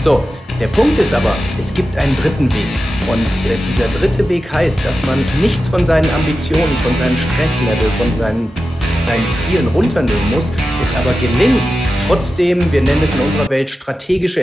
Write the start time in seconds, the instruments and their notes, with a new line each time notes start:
0.00 picked electric bass B0, distorted electric guitar B1
0.49 picked electric bass B0, distorted electric guitar B1, china
0.74 picked electric bass B0, distorted electric guitar B1, kick
0.99 picked electric bass F#1, distorted electric guitar F#2, snare, china
1.24 picked electric bass B0, distorted electric guitar B1, kick
1.49 picked electric bass B0, distorted electric guitar B1, china
1.75 picked electric bass B0, distorted electric guitar B1
2.00 picked electric bass B0, distorted electric guitar B1, kick, china
2.26 picked electric bass B0, distorted electric guitar B1
2.50 picked electric bass A1, distorted electric guitar A2, kick, china
2.76 picked electric bass B0, distorted electric guitar B1, kick
3.01 snare, china
3.26 picked electric bass F#1, distorted electric guitar F#2, kick
3.52 china
3.77 picked electric bass D1, distorted electric guitar D2, kick
4.02 picked electric bass B0, distorted electric guitar B1, kick, china
4.53 picked electric bass B0, distorted electric guitar B1, china
4.77 picked electric bass B0, distorted electric guitar B1, kick
5.02 picked electric bass F#1, distorted electric guitar F#2, snare, china
5.28 picked electric bass B0, distorted electric guitar B1, kick
5.53 picked electric bass B0, distorted electric guitar B1, high tom
5.66 mid tom
5.78 picked electric bass B0, distorted electric guitar B1, kick
5.91 floor tom
6.03 picked electric bass E1, distorted electric guitar E2, kick, crash, china
6.29 picked electric bass E1, distorted electric guitar E2
6.54 picked electric bass D2, distorted electric guitar D3, kick, china
6.79 picked electric bass E1, distorted electric guitar E2, kick
7.04 snare, china
7.30 picked electric bass B1, distorted electric guitar B2, kick
7.55 china
7.80 picked electric bass G1, distorted electric guitar G2, kick
8.06 picked electric bass E1, distorted electric guitar E2, kick, china
8.56 picked electric bass E1, distorted electric guitar E2, china
8.81 picked electric bass E1, distorted electric guitar E2, kick
9.06 picked electric bass B1, distorted electric guitar B2, snare, china
9.32 picked electric bass E1, distorted electric guitar E2, kick
9.57 picked electric bass E1, distorted electric guitar E2, china
9.83 picked electric bass E1, distorted electric guitar E2
10.08 picked electric bass E1, distorted electric guitar E2, kick, china
10.33 picked electric bass E1, distorted electric guitar E2
10.58 picked electric bass D2, distorted electric guitar D3, kick, china
10.83 picked electric bass E1, distorted electric guitar E2, kick
11.09 snare, china
11.34 picked electric bass B1, distorted electric guitar B2, kick
11.60 china
11.85 picked electric bass G1, distorted electric guitar G2, kick
12.10 picked electric bass E1, distorted electric guitar E2, kick, china
12.61 picked electric bass E1, distorted electric guitar E2, china
12.86 picked electric bass E1, distorted electric guitar E2, kick
13.11 picked electric bass G1, distorted electric guitar G2, snare, china